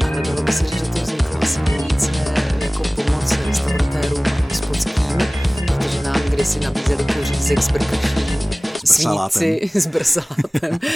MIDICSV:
0, 0, Header, 1, 4, 480
1, 0, Start_track
1, 0, Tempo, 472441
1, 12, Time_signature, 4, 2, 24, 8
1, 8937, End_track
2, 0, Start_track
2, 0, Title_t, "Tonewheel organ"
2, 0, Program_c, 0, 16
2, 15, Note_on_c, 0, 51, 84
2, 242, Note_off_c, 0, 51, 0
2, 252, Note_on_c, 0, 49, 76
2, 354, Note_off_c, 0, 49, 0
2, 493, Note_on_c, 0, 51, 87
2, 594, Note_off_c, 0, 51, 0
2, 731, Note_on_c, 0, 54, 80
2, 793, Note_off_c, 0, 54, 0
2, 1337, Note_on_c, 0, 49, 79
2, 1393, Note_off_c, 0, 49, 0
2, 1451, Note_on_c, 0, 61, 86
2, 1572, Note_off_c, 0, 61, 0
2, 1577, Note_on_c, 0, 49, 74
2, 1633, Note_off_c, 0, 49, 0
2, 1691, Note_on_c, 0, 54, 74
2, 1793, Note_off_c, 0, 54, 0
2, 1817, Note_on_c, 0, 61, 74
2, 1926, Note_off_c, 0, 61, 0
2, 1931, Note_on_c, 0, 49, 79
2, 2161, Note_off_c, 0, 49, 0
2, 2172, Note_on_c, 0, 48, 76
2, 2274, Note_off_c, 0, 48, 0
2, 2409, Note_on_c, 0, 49, 85
2, 2512, Note_off_c, 0, 49, 0
2, 2650, Note_on_c, 0, 53, 77
2, 2712, Note_off_c, 0, 53, 0
2, 3260, Note_on_c, 0, 48, 79
2, 3367, Note_off_c, 0, 48, 0
2, 3372, Note_on_c, 0, 49, 83
2, 3474, Note_off_c, 0, 49, 0
2, 3498, Note_on_c, 0, 56, 79
2, 3606, Note_off_c, 0, 56, 0
2, 3736, Note_on_c, 0, 53, 78
2, 3840, Note_off_c, 0, 53, 0
2, 3852, Note_on_c, 0, 49, 84
2, 4081, Note_off_c, 0, 49, 0
2, 4088, Note_on_c, 0, 48, 78
2, 4192, Note_off_c, 0, 48, 0
2, 4330, Note_on_c, 0, 49, 85
2, 4433, Note_off_c, 0, 49, 0
2, 4570, Note_on_c, 0, 53, 80
2, 4632, Note_off_c, 0, 53, 0
2, 5178, Note_on_c, 0, 48, 78
2, 5286, Note_off_c, 0, 48, 0
2, 5291, Note_on_c, 0, 49, 87
2, 5393, Note_off_c, 0, 49, 0
2, 5420, Note_on_c, 0, 56, 79
2, 5527, Note_off_c, 0, 56, 0
2, 5659, Note_on_c, 0, 53, 77
2, 5761, Note_off_c, 0, 53, 0
2, 5774, Note_on_c, 0, 49, 84
2, 6002, Note_off_c, 0, 49, 0
2, 6016, Note_on_c, 0, 48, 79
2, 6116, Note_off_c, 0, 48, 0
2, 6254, Note_on_c, 0, 49, 85
2, 6355, Note_off_c, 0, 49, 0
2, 6493, Note_on_c, 0, 53, 81
2, 6554, Note_off_c, 0, 53, 0
2, 7099, Note_on_c, 0, 48, 82
2, 7207, Note_off_c, 0, 48, 0
2, 7213, Note_on_c, 0, 49, 83
2, 7314, Note_off_c, 0, 49, 0
2, 7340, Note_on_c, 0, 56, 79
2, 7447, Note_off_c, 0, 56, 0
2, 7579, Note_on_c, 0, 53, 76
2, 7681, Note_off_c, 0, 53, 0
2, 7691, Note_on_c, 0, 49, 84
2, 7921, Note_off_c, 0, 49, 0
2, 7931, Note_on_c, 0, 48, 81
2, 8033, Note_off_c, 0, 48, 0
2, 8172, Note_on_c, 0, 49, 86
2, 8274, Note_off_c, 0, 49, 0
2, 8413, Note_on_c, 0, 53, 81
2, 8474, Note_off_c, 0, 53, 0
2, 8937, End_track
3, 0, Start_track
3, 0, Title_t, "Analog synth bass"
3, 0, Program_c, 1, 38
3, 7, Note_on_c, 1, 39, 101
3, 345, Note_off_c, 1, 39, 0
3, 377, Note_on_c, 1, 39, 80
3, 703, Note_off_c, 1, 39, 0
3, 731, Note_on_c, 1, 34, 96
3, 1067, Note_off_c, 1, 34, 0
3, 1217, Note_on_c, 1, 39, 106
3, 1550, Note_off_c, 1, 39, 0
3, 1577, Note_on_c, 1, 39, 103
3, 1903, Note_off_c, 1, 39, 0
3, 1933, Note_on_c, 1, 37, 99
3, 2268, Note_off_c, 1, 37, 0
3, 2297, Note_on_c, 1, 37, 81
3, 2623, Note_off_c, 1, 37, 0
3, 2650, Note_on_c, 1, 32, 96
3, 2986, Note_off_c, 1, 32, 0
3, 3124, Note_on_c, 1, 37, 107
3, 3463, Note_off_c, 1, 37, 0
3, 3497, Note_on_c, 1, 37, 94
3, 3824, Note_off_c, 1, 37, 0
3, 3856, Note_on_c, 1, 37, 102
3, 4189, Note_off_c, 1, 37, 0
3, 4218, Note_on_c, 1, 37, 80
3, 4544, Note_off_c, 1, 37, 0
3, 4574, Note_on_c, 1, 32, 97
3, 4908, Note_off_c, 1, 32, 0
3, 5047, Note_on_c, 1, 37, 109
3, 5385, Note_off_c, 1, 37, 0
3, 5420, Note_on_c, 1, 37, 97
3, 5745, Note_off_c, 1, 37, 0
3, 5769, Note_on_c, 1, 37, 99
3, 6105, Note_off_c, 1, 37, 0
3, 6138, Note_on_c, 1, 37, 78
3, 6464, Note_off_c, 1, 37, 0
3, 6491, Note_on_c, 1, 32, 96
3, 6827, Note_off_c, 1, 32, 0
3, 6971, Note_on_c, 1, 37, 104
3, 7307, Note_off_c, 1, 37, 0
3, 7339, Note_on_c, 1, 37, 95
3, 7664, Note_off_c, 1, 37, 0
3, 7693, Note_on_c, 1, 37, 101
3, 8028, Note_off_c, 1, 37, 0
3, 8059, Note_on_c, 1, 37, 79
3, 8385, Note_off_c, 1, 37, 0
3, 8412, Note_on_c, 1, 32, 98
3, 8652, Note_off_c, 1, 32, 0
3, 8937, End_track
4, 0, Start_track
4, 0, Title_t, "Drums"
4, 8, Note_on_c, 9, 36, 107
4, 10, Note_on_c, 9, 60, 73
4, 11, Note_on_c, 9, 64, 85
4, 12, Note_on_c, 9, 82, 53
4, 15, Note_on_c, 9, 42, 90
4, 110, Note_off_c, 9, 36, 0
4, 111, Note_off_c, 9, 60, 0
4, 113, Note_off_c, 9, 64, 0
4, 114, Note_off_c, 9, 82, 0
4, 117, Note_off_c, 9, 42, 0
4, 138, Note_on_c, 9, 82, 32
4, 240, Note_off_c, 9, 82, 0
4, 244, Note_on_c, 9, 63, 102
4, 249, Note_on_c, 9, 42, 67
4, 249, Note_on_c, 9, 46, 77
4, 345, Note_off_c, 9, 63, 0
4, 350, Note_off_c, 9, 42, 0
4, 351, Note_off_c, 9, 46, 0
4, 375, Note_on_c, 9, 82, 63
4, 379, Note_on_c, 9, 60, 47
4, 477, Note_off_c, 9, 82, 0
4, 481, Note_off_c, 9, 60, 0
4, 490, Note_on_c, 9, 38, 118
4, 490, Note_on_c, 9, 39, 109
4, 490, Note_on_c, 9, 82, 53
4, 491, Note_on_c, 9, 42, 80
4, 592, Note_off_c, 9, 38, 0
4, 592, Note_off_c, 9, 39, 0
4, 592, Note_off_c, 9, 82, 0
4, 593, Note_off_c, 9, 42, 0
4, 612, Note_on_c, 9, 60, 71
4, 614, Note_on_c, 9, 36, 95
4, 615, Note_on_c, 9, 63, 67
4, 617, Note_on_c, 9, 82, 29
4, 713, Note_off_c, 9, 60, 0
4, 715, Note_off_c, 9, 36, 0
4, 716, Note_off_c, 9, 63, 0
4, 718, Note_off_c, 9, 82, 0
4, 729, Note_on_c, 9, 46, 72
4, 731, Note_on_c, 9, 42, 61
4, 831, Note_off_c, 9, 46, 0
4, 833, Note_off_c, 9, 42, 0
4, 856, Note_on_c, 9, 82, 62
4, 860, Note_on_c, 9, 42, 39
4, 957, Note_off_c, 9, 82, 0
4, 961, Note_off_c, 9, 42, 0
4, 970, Note_on_c, 9, 82, 52
4, 974, Note_on_c, 9, 42, 90
4, 977, Note_on_c, 9, 60, 49
4, 977, Note_on_c, 9, 63, 99
4, 1071, Note_off_c, 9, 82, 0
4, 1076, Note_off_c, 9, 42, 0
4, 1079, Note_off_c, 9, 60, 0
4, 1079, Note_off_c, 9, 63, 0
4, 1090, Note_on_c, 9, 38, 36
4, 1096, Note_on_c, 9, 82, 32
4, 1191, Note_off_c, 9, 38, 0
4, 1198, Note_off_c, 9, 82, 0
4, 1209, Note_on_c, 9, 60, 78
4, 1211, Note_on_c, 9, 46, 80
4, 1213, Note_on_c, 9, 42, 68
4, 1217, Note_on_c, 9, 36, 100
4, 1311, Note_off_c, 9, 60, 0
4, 1312, Note_off_c, 9, 46, 0
4, 1314, Note_off_c, 9, 42, 0
4, 1318, Note_off_c, 9, 36, 0
4, 1337, Note_on_c, 9, 82, 64
4, 1347, Note_on_c, 9, 63, 64
4, 1439, Note_off_c, 9, 82, 0
4, 1445, Note_on_c, 9, 38, 112
4, 1447, Note_on_c, 9, 42, 90
4, 1449, Note_off_c, 9, 63, 0
4, 1452, Note_on_c, 9, 39, 109
4, 1452, Note_on_c, 9, 82, 52
4, 1547, Note_off_c, 9, 38, 0
4, 1548, Note_off_c, 9, 42, 0
4, 1553, Note_off_c, 9, 39, 0
4, 1553, Note_off_c, 9, 82, 0
4, 1568, Note_on_c, 9, 60, 54
4, 1577, Note_on_c, 9, 82, 30
4, 1669, Note_off_c, 9, 60, 0
4, 1679, Note_off_c, 9, 82, 0
4, 1686, Note_on_c, 9, 42, 69
4, 1690, Note_on_c, 9, 46, 72
4, 1691, Note_on_c, 9, 63, 103
4, 1693, Note_on_c, 9, 36, 97
4, 1788, Note_off_c, 9, 42, 0
4, 1792, Note_off_c, 9, 46, 0
4, 1793, Note_off_c, 9, 63, 0
4, 1795, Note_off_c, 9, 36, 0
4, 1815, Note_on_c, 9, 60, 80
4, 1816, Note_on_c, 9, 82, 64
4, 1917, Note_off_c, 9, 60, 0
4, 1917, Note_off_c, 9, 82, 0
4, 1927, Note_on_c, 9, 42, 84
4, 1929, Note_on_c, 9, 64, 94
4, 1932, Note_on_c, 9, 82, 53
4, 1933, Note_on_c, 9, 36, 104
4, 2028, Note_off_c, 9, 42, 0
4, 2030, Note_off_c, 9, 64, 0
4, 2033, Note_off_c, 9, 82, 0
4, 2034, Note_off_c, 9, 36, 0
4, 2049, Note_on_c, 9, 60, 54
4, 2054, Note_on_c, 9, 38, 52
4, 2057, Note_on_c, 9, 82, 31
4, 2150, Note_off_c, 9, 60, 0
4, 2156, Note_off_c, 9, 38, 0
4, 2159, Note_off_c, 9, 82, 0
4, 2170, Note_on_c, 9, 46, 82
4, 2172, Note_on_c, 9, 42, 72
4, 2173, Note_on_c, 9, 63, 94
4, 2271, Note_off_c, 9, 46, 0
4, 2273, Note_off_c, 9, 42, 0
4, 2275, Note_off_c, 9, 63, 0
4, 2295, Note_on_c, 9, 82, 63
4, 2296, Note_on_c, 9, 60, 72
4, 2397, Note_off_c, 9, 82, 0
4, 2398, Note_off_c, 9, 60, 0
4, 2409, Note_on_c, 9, 38, 110
4, 2409, Note_on_c, 9, 39, 108
4, 2409, Note_on_c, 9, 82, 52
4, 2410, Note_on_c, 9, 42, 89
4, 2511, Note_off_c, 9, 38, 0
4, 2511, Note_off_c, 9, 39, 0
4, 2511, Note_off_c, 9, 42, 0
4, 2511, Note_off_c, 9, 82, 0
4, 2534, Note_on_c, 9, 63, 62
4, 2535, Note_on_c, 9, 82, 29
4, 2540, Note_on_c, 9, 36, 95
4, 2635, Note_off_c, 9, 63, 0
4, 2636, Note_off_c, 9, 82, 0
4, 2641, Note_off_c, 9, 36, 0
4, 2650, Note_on_c, 9, 46, 71
4, 2654, Note_on_c, 9, 42, 70
4, 2658, Note_on_c, 9, 60, 57
4, 2752, Note_off_c, 9, 46, 0
4, 2756, Note_off_c, 9, 42, 0
4, 2759, Note_off_c, 9, 60, 0
4, 2776, Note_on_c, 9, 82, 62
4, 2781, Note_on_c, 9, 42, 43
4, 2878, Note_off_c, 9, 82, 0
4, 2882, Note_off_c, 9, 42, 0
4, 2884, Note_on_c, 9, 42, 89
4, 2889, Note_on_c, 9, 63, 98
4, 2891, Note_on_c, 9, 82, 51
4, 2894, Note_on_c, 9, 60, 80
4, 2986, Note_off_c, 9, 42, 0
4, 2990, Note_off_c, 9, 63, 0
4, 2992, Note_off_c, 9, 82, 0
4, 2996, Note_off_c, 9, 60, 0
4, 3016, Note_on_c, 9, 82, 31
4, 3026, Note_on_c, 9, 38, 39
4, 3118, Note_off_c, 9, 82, 0
4, 3124, Note_on_c, 9, 36, 101
4, 3127, Note_off_c, 9, 38, 0
4, 3130, Note_on_c, 9, 46, 85
4, 3131, Note_on_c, 9, 42, 67
4, 3226, Note_off_c, 9, 36, 0
4, 3232, Note_off_c, 9, 46, 0
4, 3233, Note_off_c, 9, 42, 0
4, 3258, Note_on_c, 9, 42, 45
4, 3258, Note_on_c, 9, 82, 64
4, 3261, Note_on_c, 9, 60, 48
4, 3263, Note_on_c, 9, 63, 69
4, 3359, Note_off_c, 9, 82, 0
4, 3360, Note_off_c, 9, 42, 0
4, 3363, Note_off_c, 9, 60, 0
4, 3364, Note_off_c, 9, 63, 0
4, 3365, Note_on_c, 9, 38, 112
4, 3367, Note_on_c, 9, 42, 98
4, 3372, Note_on_c, 9, 39, 105
4, 3372, Note_on_c, 9, 82, 50
4, 3466, Note_off_c, 9, 38, 0
4, 3469, Note_off_c, 9, 42, 0
4, 3473, Note_off_c, 9, 39, 0
4, 3473, Note_off_c, 9, 82, 0
4, 3494, Note_on_c, 9, 60, 76
4, 3500, Note_on_c, 9, 82, 31
4, 3595, Note_off_c, 9, 60, 0
4, 3602, Note_off_c, 9, 82, 0
4, 3610, Note_on_c, 9, 42, 75
4, 3614, Note_on_c, 9, 46, 72
4, 3618, Note_on_c, 9, 63, 89
4, 3712, Note_off_c, 9, 42, 0
4, 3715, Note_off_c, 9, 46, 0
4, 3720, Note_off_c, 9, 63, 0
4, 3738, Note_on_c, 9, 82, 64
4, 3840, Note_off_c, 9, 82, 0
4, 3852, Note_on_c, 9, 64, 87
4, 3852, Note_on_c, 9, 82, 52
4, 3853, Note_on_c, 9, 60, 55
4, 3854, Note_on_c, 9, 42, 94
4, 3856, Note_on_c, 9, 36, 104
4, 3953, Note_off_c, 9, 64, 0
4, 3953, Note_off_c, 9, 82, 0
4, 3955, Note_off_c, 9, 60, 0
4, 3956, Note_off_c, 9, 42, 0
4, 3958, Note_off_c, 9, 36, 0
4, 3978, Note_on_c, 9, 82, 32
4, 4079, Note_off_c, 9, 82, 0
4, 4088, Note_on_c, 9, 63, 100
4, 4091, Note_on_c, 9, 46, 83
4, 4096, Note_on_c, 9, 42, 76
4, 4097, Note_on_c, 9, 60, 86
4, 4190, Note_off_c, 9, 63, 0
4, 4193, Note_off_c, 9, 46, 0
4, 4198, Note_off_c, 9, 42, 0
4, 4199, Note_off_c, 9, 60, 0
4, 4218, Note_on_c, 9, 82, 62
4, 4320, Note_off_c, 9, 82, 0
4, 4330, Note_on_c, 9, 38, 112
4, 4331, Note_on_c, 9, 39, 101
4, 4331, Note_on_c, 9, 82, 51
4, 4336, Note_on_c, 9, 42, 92
4, 4432, Note_off_c, 9, 38, 0
4, 4433, Note_off_c, 9, 39, 0
4, 4433, Note_off_c, 9, 82, 0
4, 4438, Note_off_c, 9, 42, 0
4, 4454, Note_on_c, 9, 36, 98
4, 4455, Note_on_c, 9, 63, 66
4, 4457, Note_on_c, 9, 82, 30
4, 4458, Note_on_c, 9, 60, 51
4, 4556, Note_off_c, 9, 36, 0
4, 4556, Note_off_c, 9, 63, 0
4, 4559, Note_off_c, 9, 60, 0
4, 4559, Note_off_c, 9, 82, 0
4, 4570, Note_on_c, 9, 46, 76
4, 4577, Note_on_c, 9, 42, 64
4, 4671, Note_off_c, 9, 46, 0
4, 4679, Note_off_c, 9, 42, 0
4, 4696, Note_on_c, 9, 42, 44
4, 4698, Note_on_c, 9, 82, 62
4, 4699, Note_on_c, 9, 60, 81
4, 4798, Note_off_c, 9, 42, 0
4, 4799, Note_off_c, 9, 82, 0
4, 4801, Note_off_c, 9, 60, 0
4, 4811, Note_on_c, 9, 82, 52
4, 4814, Note_on_c, 9, 42, 93
4, 4816, Note_on_c, 9, 63, 85
4, 4913, Note_off_c, 9, 82, 0
4, 4915, Note_off_c, 9, 42, 0
4, 4918, Note_off_c, 9, 63, 0
4, 4935, Note_on_c, 9, 38, 41
4, 4939, Note_on_c, 9, 82, 31
4, 5037, Note_off_c, 9, 38, 0
4, 5041, Note_off_c, 9, 82, 0
4, 5047, Note_on_c, 9, 36, 94
4, 5052, Note_on_c, 9, 46, 84
4, 5053, Note_on_c, 9, 42, 65
4, 5054, Note_on_c, 9, 60, 55
4, 5148, Note_off_c, 9, 36, 0
4, 5153, Note_off_c, 9, 46, 0
4, 5155, Note_off_c, 9, 42, 0
4, 5156, Note_off_c, 9, 60, 0
4, 5179, Note_on_c, 9, 82, 61
4, 5190, Note_on_c, 9, 63, 65
4, 5281, Note_off_c, 9, 82, 0
4, 5285, Note_on_c, 9, 60, 81
4, 5289, Note_on_c, 9, 42, 102
4, 5291, Note_off_c, 9, 63, 0
4, 5292, Note_on_c, 9, 38, 117
4, 5293, Note_on_c, 9, 39, 103
4, 5293, Note_on_c, 9, 82, 50
4, 5387, Note_off_c, 9, 60, 0
4, 5390, Note_off_c, 9, 42, 0
4, 5394, Note_off_c, 9, 38, 0
4, 5395, Note_off_c, 9, 39, 0
4, 5395, Note_off_c, 9, 82, 0
4, 5418, Note_on_c, 9, 82, 30
4, 5520, Note_off_c, 9, 82, 0
4, 5532, Note_on_c, 9, 46, 73
4, 5533, Note_on_c, 9, 63, 98
4, 5534, Note_on_c, 9, 36, 105
4, 5537, Note_on_c, 9, 42, 65
4, 5633, Note_off_c, 9, 46, 0
4, 5635, Note_off_c, 9, 63, 0
4, 5636, Note_off_c, 9, 36, 0
4, 5638, Note_off_c, 9, 42, 0
4, 5659, Note_on_c, 9, 82, 64
4, 5662, Note_on_c, 9, 60, 60
4, 5761, Note_off_c, 9, 82, 0
4, 5764, Note_off_c, 9, 60, 0
4, 5766, Note_on_c, 9, 42, 88
4, 5769, Note_on_c, 9, 36, 113
4, 5773, Note_on_c, 9, 82, 52
4, 5781, Note_on_c, 9, 64, 85
4, 5868, Note_off_c, 9, 42, 0
4, 5871, Note_off_c, 9, 36, 0
4, 5874, Note_off_c, 9, 82, 0
4, 5883, Note_off_c, 9, 64, 0
4, 5890, Note_on_c, 9, 38, 54
4, 5900, Note_on_c, 9, 82, 31
4, 5903, Note_on_c, 9, 60, 83
4, 5991, Note_off_c, 9, 38, 0
4, 6001, Note_off_c, 9, 82, 0
4, 6005, Note_off_c, 9, 60, 0
4, 6006, Note_on_c, 9, 42, 77
4, 6010, Note_on_c, 9, 46, 87
4, 6014, Note_on_c, 9, 63, 88
4, 6108, Note_off_c, 9, 42, 0
4, 6112, Note_off_c, 9, 46, 0
4, 6116, Note_off_c, 9, 63, 0
4, 6139, Note_on_c, 9, 82, 64
4, 6240, Note_off_c, 9, 82, 0
4, 6252, Note_on_c, 9, 38, 114
4, 6253, Note_on_c, 9, 39, 104
4, 6253, Note_on_c, 9, 82, 53
4, 6256, Note_on_c, 9, 42, 90
4, 6257, Note_on_c, 9, 60, 56
4, 6354, Note_off_c, 9, 38, 0
4, 6355, Note_off_c, 9, 39, 0
4, 6355, Note_off_c, 9, 82, 0
4, 6357, Note_off_c, 9, 42, 0
4, 6358, Note_off_c, 9, 60, 0
4, 6372, Note_on_c, 9, 36, 99
4, 6379, Note_on_c, 9, 82, 31
4, 6380, Note_on_c, 9, 63, 62
4, 6474, Note_off_c, 9, 36, 0
4, 6481, Note_off_c, 9, 82, 0
4, 6482, Note_off_c, 9, 63, 0
4, 6492, Note_on_c, 9, 46, 78
4, 6494, Note_on_c, 9, 42, 65
4, 6497, Note_on_c, 9, 60, 90
4, 6593, Note_off_c, 9, 46, 0
4, 6596, Note_off_c, 9, 42, 0
4, 6599, Note_off_c, 9, 60, 0
4, 6618, Note_on_c, 9, 42, 48
4, 6618, Note_on_c, 9, 82, 62
4, 6720, Note_off_c, 9, 42, 0
4, 6720, Note_off_c, 9, 82, 0
4, 6721, Note_on_c, 9, 42, 80
4, 6734, Note_on_c, 9, 82, 54
4, 6738, Note_on_c, 9, 63, 89
4, 6822, Note_off_c, 9, 42, 0
4, 6835, Note_off_c, 9, 82, 0
4, 6840, Note_off_c, 9, 63, 0
4, 6859, Note_on_c, 9, 60, 54
4, 6859, Note_on_c, 9, 82, 32
4, 6861, Note_on_c, 9, 38, 42
4, 6960, Note_off_c, 9, 82, 0
4, 6961, Note_off_c, 9, 60, 0
4, 6963, Note_off_c, 9, 38, 0
4, 6971, Note_on_c, 9, 46, 88
4, 6972, Note_on_c, 9, 36, 97
4, 6977, Note_on_c, 9, 42, 65
4, 7072, Note_off_c, 9, 46, 0
4, 7074, Note_off_c, 9, 36, 0
4, 7078, Note_off_c, 9, 42, 0
4, 7098, Note_on_c, 9, 82, 63
4, 7102, Note_on_c, 9, 42, 42
4, 7103, Note_on_c, 9, 60, 85
4, 7106, Note_on_c, 9, 63, 59
4, 7200, Note_off_c, 9, 82, 0
4, 7204, Note_off_c, 9, 42, 0
4, 7204, Note_off_c, 9, 60, 0
4, 7204, Note_on_c, 9, 38, 118
4, 7208, Note_off_c, 9, 63, 0
4, 7211, Note_on_c, 9, 42, 91
4, 7212, Note_on_c, 9, 39, 98
4, 7212, Note_on_c, 9, 82, 51
4, 7306, Note_off_c, 9, 38, 0
4, 7312, Note_off_c, 9, 42, 0
4, 7314, Note_off_c, 9, 39, 0
4, 7314, Note_off_c, 9, 82, 0
4, 7338, Note_on_c, 9, 82, 32
4, 7440, Note_off_c, 9, 82, 0
4, 7450, Note_on_c, 9, 60, 52
4, 7452, Note_on_c, 9, 46, 78
4, 7454, Note_on_c, 9, 42, 68
4, 7454, Note_on_c, 9, 63, 90
4, 7551, Note_off_c, 9, 60, 0
4, 7553, Note_off_c, 9, 46, 0
4, 7555, Note_off_c, 9, 63, 0
4, 7556, Note_off_c, 9, 42, 0
4, 7579, Note_on_c, 9, 82, 63
4, 7681, Note_off_c, 9, 82, 0
4, 7684, Note_on_c, 9, 42, 74
4, 7686, Note_on_c, 9, 60, 83
4, 7691, Note_on_c, 9, 38, 109
4, 7693, Note_on_c, 9, 82, 53
4, 7697, Note_on_c, 9, 64, 92
4, 7786, Note_off_c, 9, 42, 0
4, 7787, Note_off_c, 9, 60, 0
4, 7793, Note_off_c, 9, 38, 0
4, 7794, Note_off_c, 9, 82, 0
4, 7798, Note_off_c, 9, 64, 0
4, 7816, Note_on_c, 9, 36, 86
4, 7819, Note_on_c, 9, 82, 32
4, 7918, Note_off_c, 9, 36, 0
4, 7920, Note_off_c, 9, 82, 0
4, 7926, Note_on_c, 9, 42, 85
4, 7930, Note_on_c, 9, 38, 104
4, 7932, Note_on_c, 9, 46, 86
4, 7933, Note_on_c, 9, 63, 95
4, 8028, Note_off_c, 9, 42, 0
4, 8032, Note_off_c, 9, 38, 0
4, 8034, Note_off_c, 9, 46, 0
4, 8035, Note_off_c, 9, 63, 0
4, 8050, Note_on_c, 9, 38, 95
4, 8051, Note_on_c, 9, 42, 83
4, 8056, Note_on_c, 9, 60, 52
4, 8057, Note_on_c, 9, 82, 65
4, 8152, Note_off_c, 9, 38, 0
4, 8152, Note_off_c, 9, 42, 0
4, 8158, Note_off_c, 9, 60, 0
4, 8159, Note_off_c, 9, 82, 0
4, 8167, Note_on_c, 9, 38, 108
4, 8171, Note_on_c, 9, 39, 103
4, 8171, Note_on_c, 9, 82, 57
4, 8178, Note_on_c, 9, 42, 83
4, 8268, Note_off_c, 9, 38, 0
4, 8273, Note_off_c, 9, 39, 0
4, 8273, Note_off_c, 9, 82, 0
4, 8280, Note_off_c, 9, 42, 0
4, 8292, Note_on_c, 9, 42, 72
4, 8293, Note_on_c, 9, 60, 83
4, 8296, Note_on_c, 9, 38, 109
4, 8297, Note_on_c, 9, 82, 31
4, 8300, Note_on_c, 9, 63, 68
4, 8393, Note_off_c, 9, 42, 0
4, 8395, Note_off_c, 9, 60, 0
4, 8397, Note_off_c, 9, 38, 0
4, 8399, Note_off_c, 9, 82, 0
4, 8401, Note_off_c, 9, 63, 0
4, 8412, Note_on_c, 9, 46, 78
4, 8413, Note_on_c, 9, 42, 74
4, 8514, Note_off_c, 9, 46, 0
4, 8515, Note_off_c, 9, 42, 0
4, 8538, Note_on_c, 9, 42, 46
4, 8539, Note_on_c, 9, 82, 65
4, 8640, Note_off_c, 9, 42, 0
4, 8640, Note_off_c, 9, 82, 0
4, 8646, Note_on_c, 9, 60, 54
4, 8652, Note_on_c, 9, 63, 77
4, 8652, Note_on_c, 9, 82, 56
4, 8656, Note_on_c, 9, 42, 82
4, 8747, Note_off_c, 9, 60, 0
4, 8753, Note_off_c, 9, 82, 0
4, 8754, Note_off_c, 9, 63, 0
4, 8757, Note_off_c, 9, 42, 0
4, 8773, Note_on_c, 9, 38, 43
4, 8778, Note_on_c, 9, 82, 33
4, 8875, Note_off_c, 9, 38, 0
4, 8880, Note_off_c, 9, 82, 0
4, 8890, Note_on_c, 9, 42, 69
4, 8891, Note_on_c, 9, 46, 89
4, 8891, Note_on_c, 9, 60, 84
4, 8937, Note_off_c, 9, 42, 0
4, 8937, Note_off_c, 9, 46, 0
4, 8937, Note_off_c, 9, 60, 0
4, 8937, End_track
0, 0, End_of_file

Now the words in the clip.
Ale dalo by se říct, že to vzniklo asi nejvíce jako pomoc restauratérům a hospodským, protože nám kdysi nabízeli kuřízek z brkaší, s svíci s brsalátem.